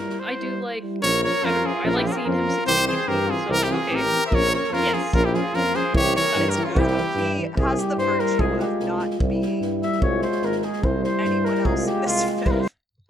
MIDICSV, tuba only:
0, 0, Header, 1, 2, 480
1, 0, Start_track
1, 0, Tempo, 411241
1, 228, Time_signature, 2, 2, 24, 8
1, 5025, Tempo, 407332
1, 14890, End_track
2, 0, Start_track
2, 0, Title_t, "Tuba"
2, 0, Program_c, 0, 58
2, 1201, Note_on_c, 0, 34, 123
2, 1464, Note_off_c, 0, 34, 0
2, 1671, Note_on_c, 0, 41, 80
2, 1937, Note_off_c, 0, 41, 0
2, 2145, Note_on_c, 0, 34, 114
2, 2412, Note_off_c, 0, 34, 0
2, 2639, Note_on_c, 0, 41, 90
2, 2902, Note_off_c, 0, 41, 0
2, 3120, Note_on_c, 0, 36, 110
2, 3382, Note_off_c, 0, 36, 0
2, 3593, Note_on_c, 0, 43, 90
2, 3856, Note_off_c, 0, 43, 0
2, 4072, Note_on_c, 0, 36, 109
2, 4335, Note_off_c, 0, 36, 0
2, 4548, Note_on_c, 0, 33, 80
2, 4811, Note_off_c, 0, 33, 0
2, 5033, Note_on_c, 0, 34, 107
2, 5296, Note_off_c, 0, 34, 0
2, 5512, Note_on_c, 0, 41, 80
2, 5775, Note_off_c, 0, 41, 0
2, 6002, Note_on_c, 0, 34, 120
2, 6263, Note_off_c, 0, 34, 0
2, 6484, Note_on_c, 0, 41, 75
2, 6744, Note_off_c, 0, 41, 0
2, 6950, Note_on_c, 0, 36, 114
2, 7214, Note_off_c, 0, 36, 0
2, 7438, Note_on_c, 0, 43, 91
2, 7700, Note_off_c, 0, 43, 0
2, 7904, Note_on_c, 0, 36, 124
2, 8170, Note_off_c, 0, 36, 0
2, 8379, Note_on_c, 0, 43, 93
2, 8647, Note_off_c, 0, 43, 0
2, 8856, Note_on_c, 0, 36, 105
2, 9125, Note_off_c, 0, 36, 0
2, 9342, Note_on_c, 0, 43, 79
2, 9609, Note_off_c, 0, 43, 0
2, 9838, Note_on_c, 0, 36, 105
2, 10102, Note_off_c, 0, 36, 0
2, 10317, Note_on_c, 0, 36, 72
2, 10581, Note_off_c, 0, 36, 0
2, 10790, Note_on_c, 0, 36, 95
2, 11055, Note_off_c, 0, 36, 0
2, 11263, Note_on_c, 0, 43, 77
2, 11531, Note_off_c, 0, 43, 0
2, 11732, Note_on_c, 0, 36, 101
2, 12002, Note_off_c, 0, 36, 0
2, 12221, Note_on_c, 0, 32, 78
2, 12488, Note_off_c, 0, 32, 0
2, 12706, Note_on_c, 0, 36, 107
2, 12972, Note_off_c, 0, 36, 0
2, 13207, Note_on_c, 0, 43, 75
2, 13466, Note_off_c, 0, 43, 0
2, 13677, Note_on_c, 0, 36, 105
2, 13938, Note_off_c, 0, 36, 0
2, 14156, Note_on_c, 0, 36, 75
2, 14417, Note_off_c, 0, 36, 0
2, 14624, Note_on_c, 0, 36, 104
2, 14887, Note_off_c, 0, 36, 0
2, 14890, End_track
0, 0, End_of_file